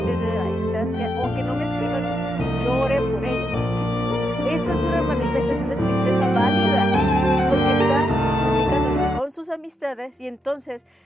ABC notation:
X:1
M:2/4
L:1/16
Q:1/4=104
K:Bb
V:1 name="Violin"
c4 z2 g2 | f8 | e4 c2 e2 | d8 |
c4 B2 z2 | [K:Gm] d3 ^f g4 | a3 ^f g2 b2 | a6 ^f2 |]
V:2 name="Grand piano"
(3F,,2 A2 G2 (3A2 C2 A2 | B,,,2 D2 B2 D2 | C,,2 C2 A2 C2 | B,,,2 D2 B2 D2 |
D,,2 D2 B2 D2 | [K:Gm] A,,2 [^Fc]2 G,,2 [GB]2 | D,,2 [^Fc]2 G,,2 [GB]2 | C,,2 [EA]2 D,,2 [D^F]2 |]
V:3 name="Viola"
z8 | D8 | A,8 | B,8- |
B,8 | [K:Gm] C4 B,4 | C4 B,4 | A,4 ^F,4 |]
V:4 name="Cello" clef=bass
A,6 z2 | F,8- | F,8 | F,8- |
F,8 | [K:Gm] ^F,4 G,4 | ^F,4 D,4 | E,4 D,4 |]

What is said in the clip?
desde la distancia, aunque no me escriban, yo oré por ella. Eso es una manifestación de tristeza válida, porque está publicándolo con sus amistades y entonces